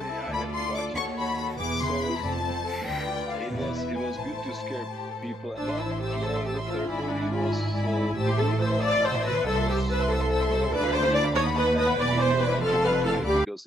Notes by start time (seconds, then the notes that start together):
Already playing: C2 A4 C5 A5
0.01 C4
0.11 E4 E5
0.22 C4
0.31 D2 F4 A4 D5 B5
0.54 F4 A4 C6
0.76 F4 A4 D6
0.94 D#2 F#4 A4 C#5 C#6
1.18 F#4 A4 B5
1.38 F#4 A4 B5
1.58 E1 E2 E4 G#4 B4 D6
1.81 E4 G#4 C6
2.01 E4 G#4 B5
2.21 F1 F2 C4 A4 D5 A5
2.43 C4 A4 C5
2.63 C4 A4
2.85 D2 F4 B4 D5 G5
3.29 F5
3.51 E1 E2 E4 B4 D5
3.74 E5
3.97 G#5
4.18 A1 A2 E4 C5 A5
4.89 G4
5.11 A4
5.34 C5
5.55 A1 A2 D4 C5 A5 E6
5.68 E5 C6
5.79 E4 C5 A5 E6
5.90 E5 C6
6.00 G4 C5 A5 E6
6.12 E5 C6
6.23 A4 C5 A5 E6
6.35 E5 C6
6.44 G4 C5 A5 E6
6.57 E5 C6
6.67 F4 C5 A5 E6
6.78 E5 C6
6.87 G#1 G#2 E4 D5 G#5 B5
6.99 E5 G#5 B5
7.09 D4 D5 G#5 B5
7.20 E5 G#5 B5
7.31 F4 D5 G#5 B5
7.42 E5 G#5 B5
7.52 E4 D5 G#5 B5
7.64 E5 G#5 B5
7.74 D5 G#5 B5
7.85 E5 G#5 B5
7.95 D5 G#5 B5
8.07 E5 G#5 B5
8.17 A1 A2 G4 C5 A5 E6
8.28 E5 C6
8.38 A4 C5 A5 E6
8.49 E5 C6
8.59 C5 A5 E6
8.70 E5 C6
8.81 C5 D5 A5 E6
8.92 E5 C6
9.04 C5 A5 E6
9.14 E5 C6
9.24 B4 C5 A5 E6
9.36 E5 C6
9.45 C2 A4 C5 A5 E6
9.55 E5 C6
9.66 G4 C5 A5 E6
9.78 E5 C6
9.88 B4 C5 A5 E6
10.00 E5 C6
10.10 A4 C5 A5 E6
10.21 E5 C6
10.31 C5 A5 E6
10.41 E5 C6
10.52 C5 A5 E6
10.63 E5 C6
10.72 D2 B4 D5 A5 D6
10.82 F5 B5
10.91 C5 D5 A5
10.95 D6
11.01 F5 B5
11.11 D5 A5
11.15 D6
11.22 F5 B5
11.27 B5
11.34 D#2 C#5 D#5 A5 D#6
11.45 F#5 B5
11.56 B4 D#5 A5 D#6
11.66 F#5 B5
11.77 B4 D#5 A5 D#6
11.86 F#5 B5
11.98 E1 E2 D5 G#5 D6
12.10 E5 B5
12.20 C5 D5 G#5 D6
12.30 E5 B5
12.41 B4 D5 G#5 D6
12.52 E5 B5
12.61 F1 F2 A4 F5 A5 F6
12.73 F5 A5 C6
12.83 B4 F5 A5 F6
12.93 F5 A5 C6
13.04 A4 F5 A5 F6
13.14 F5 A5 C6
13.24 D2 G4 D5 B5 D6
13.36 F5 B5 D6